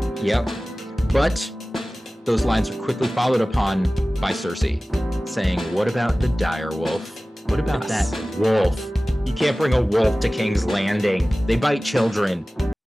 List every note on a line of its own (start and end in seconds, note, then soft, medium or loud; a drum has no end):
0.00 2.32 A2 medium
0.00 2.33 E3 medium
0.00 0.31 G3 medium
0.00 2.34 G3 medium
0.00 2.35 B3 medium
0.00 2.35 C4 medium
0.00 0.31 G4 medium
0.00 closed hi-hat medium
0.16 closed hi-hat medium
0.33 0.46 A3 medium
0.33 0.46 A4 medium
0.33 kick loud
0.33 closed hi-hat medium
0.46 0.64 B3 medium
0.46 0.64 B4 medium
0.46 snare loud
0.66 0.78 B3 medium
0.66 0.78 B4 medium
0.66 closed hi-hat soft
0.78 1.90 A3 medium
0.78 1.90 A4 medium
0.78 closed hi-hat medium
0.98 1.08 G1 medium
0.98 kick medium
0.98 closed hi-hat soft
1.10 1.36 A1 loud
1.10 kick loud
1.10 closed hi-hat medium
1.30 closed hi-hat medium
1.41 closed hi-hat medium
1.60 closed hi-hat soft
1.74 snare loud
1.94 closed hi-hat medium
2.06 closed hi-hat medium
2.26 closed hi-hat soft
2.35 2.64 A1 loud
2.35 4.88 A2 medium
2.35 4.89 E3 medium
2.35 4.89 G3 medium
2.35 2.86 G4 loud
2.35 kick loud
2.39 2.87 G3 medium
2.39 4.90 B3 medium
2.39 4.91 D4 medium
2.39 closed hi-hat loud
2.57 closed hi-hat medium
2.72 closed hi-hat medium
2.89 3.01 A3 medium
2.89 3.01 A4 medium
2.89 closed hi-hat medium
3.02 3.20 B3 medium
3.02 3.20 B4 medium
3.02 snare loud
3.21 3.33 B3 medium
3.21 3.32 B4 medium
3.21 closed hi-hat medium
3.33 3.63 A3 medium
3.33 3.63 A4 medium
3.33 closed hi-hat medium
3.54 3.64 G1 medium
3.54 kick medium
3.54 closed hi-hat medium
3.65 4.14 G3 medium
3.65 4.14 G4 medium
3.65 closed hi-hat medium
3.85 kick medium
3.85 closed hi-hat medium
3.96 4.23 G1 medium
3.96 kick loud
3.96 closed hi-hat medium
4.15 4.29 A3 medium
4.15 4.28 A4 medium
4.15 closed hi-hat soft
4.30 4.59 A3 medium
4.30 4.58 A4 medium
4.30 snare loud
4.50 closed hi-hat medium
4.61 4.77 D2 medium
4.61 kick medium
4.61 closed hi-hat medium
4.81 closed hi-hat soft
4.90 5.19 A1 loud
4.90 7.43 A2 medium
4.90 7.44 E3 medium
4.90 7.44 G3 medium
4.90 5.42 G4 loud
4.94 5.42 G3 medium
4.94 7.45 B3 medium
4.94 7.46 C4 medium
4.94 kick loud
4.94 closed hi-hat loud
5.12 closed hi-hat medium
5.27 closed hi-hat medium
5.44 5.57 A3 medium
5.44 5.56 A4 medium
5.44 kick loud
5.44 closed hi-hat medium
5.57 5.75 B3 medium
5.57 5.75 B4 medium
5.57 snare loud
5.76 5.89 B3 medium
5.76 5.88 B4 medium
5.76 closed hi-hat soft
5.88 7.01 A3 medium
5.88 7.01 A4 medium
5.88 closed hi-hat medium
6.09 6.19 G1 medium
6.09 kick loud
6.09 closed hi-hat soft
6.21 6.46 A1 loud
6.21 kick loud
6.21 closed hi-hat medium
6.40 closed hi-hat medium
6.52 closed hi-hat medium
6.71 closed hi-hat soft
6.85 snare loud
7.05 closed hi-hat medium
7.16 closed hi-hat medium
7.36 closed hi-hat soft
7.45 7.74 A1 loud
7.45 9.98 A2 medium
7.45 9.99 E3 medium
7.45 10.00 G3 medium
7.45 kick loud
7.45 closed hi-hat loud
7.50 7.98 G3 medium
7.50 10.01 B3 medium
7.50 10.02 D4 medium
7.50 7.98 G4 loud
7.67 closed hi-hat medium
7.82 closed hi-hat medium
7.99 8.12 A3 medium
7.99 8.12 A4 medium
7.99 kick loud
7.99 closed hi-hat medium
8.13 8.31 B3 medium
8.13 8.30 B4 medium
8.13 snare loud
8.32 8.44 B3 medium
8.32 8.43 B4 medium
8.32 closed hi-hat soft
8.44 8.74 A3 medium
8.44 8.74 A4 medium
8.44 closed hi-hat medium
8.64 8.74 G1 medium
8.64 kick loud
8.64 closed hi-hat medium
8.77 9.25 G3 medium
8.77 9.25 G4 medium
8.77 closed hi-hat medium
8.96 kick loud
8.96 closed hi-hat medium
9.07 9.34 G1 medium
9.07 kick loud
9.07 closed hi-hat medium
9.26 9.40 A3 medium
9.26 9.39 A4 medium
9.26 closed hi-hat soft
9.40 9.69 A3 medium
9.40 9.69 A4 medium
9.40 snare loud
9.60 closed hi-hat medium
9.71 9.88 D2 medium
9.71 kick medium
9.71 closed hi-hat medium
9.92 closed hi-hat soft
10.00 12.53 A2 medium
10.00 12.54 E3 medium
10.00 12.55 G3 medium
10.00 10.52 G4 medium
10.04 10.30 A1 loud
10.04 10.53 G3 medium
10.04 12.56 B3 medium
10.04 12.57 C4 medium
10.04 kick loud
10.04 closed hi-hat loud
10.23 closed hi-hat medium
10.37 closed hi-hat medium
10.55 10.68 A3 medium
10.55 10.67 A4 medium
10.55 kick loud
10.55 closed hi-hat medium
10.68 10.86 B3 medium
10.68 10.85 B4 medium
10.68 snare loud
10.88 10.99 B3 medium
10.88 10.99 B4 medium
10.88 closed hi-hat soft
10.99 12.11 A3 medium
10.99 12.11 A4 medium
10.99 closed hi-hat medium
11.20 11.30 G1 medium
11.20 kick loud
11.20 closed hi-hat medium
11.31 11.57 A1 loud
11.31 kick loud
11.31 closed hi-hat medium
11.51 closed hi-hat medium
11.62 closed hi-hat medium
11.81 closed hi-hat soft
11.96 snare loud
12.15 closed hi-hat medium
12.27 closed hi-hat medium
12.47 closed hi-hat soft
12.56 12.73 A1 loud
12.56 12.73 A2 medium
12.56 12.73 E3 medium
12.56 12.73 G3 medium
12.56 12.73 G4 loud
12.56 kick loud
12.56 closed hi-hat loud
12.60 12.73 G3 medium
12.60 12.73 B3 medium
12.60 12.73 D4 medium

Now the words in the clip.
Yep. But those lines are quickly followed upon by Cersei saying, What about the dire wolf? What about Yes. that wolf? You can't bring a wolf to King's Landing. They bite children.